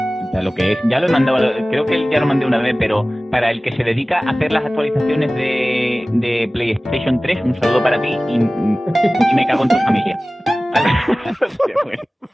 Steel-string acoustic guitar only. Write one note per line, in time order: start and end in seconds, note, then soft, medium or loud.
0.00 0.53 A2 medium
0.00 1.38 A3 medium
0.00 1.10 C4 medium
0.00 1.90 F#4 medium
0.60 1.32 D3 medium
1.10 1.41 C4 medium
1.38 2.10 D2 medium
1.38 4.47 A3 medium
1.87 4.21 C4 medium
2.15 2.88 D3 medium
2.15 4.47 F#4 medium
2.94 3.66 A2 medium
3.72 4.44 D3 medium
4.22 4.47 C4 soft
4.50 5.22 D2 medium
4.50 7.59 A3 medium
5.00 7.59 C4 medium
5.29 6.01 D3 medium
5.29 7.59 F#4 medium
6.07 6.79 A2 medium
6.85 7.34 E2 medium
7.35 7.62 F#2 medium
7.62 8.35 G2 medium
7.62 8.39 D3 medium
7.62 10.72 B3 medium
7.62 8.12 F4 medium
7.62 8.41 G4 medium
8.12 10.46 F4 medium
8.40 9.13 D3 medium
8.40 10.72 G4 medium
9.18 9.91 D3 medium
9.96 10.69 D3 medium
10.47 10.72 F4 medium
10.75 11.32 G2 medium
10.75 11.32 B3 medium
11.25 11.32 F4 medium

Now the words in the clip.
de lo que es. Ya lo he mandado, creo que ya lo mandé una vez, pero para el que se dedica a hacer las actualizaciones de, de PlayStation 3, un saludo para ti y, y me cago en tu familia. ¿Vale?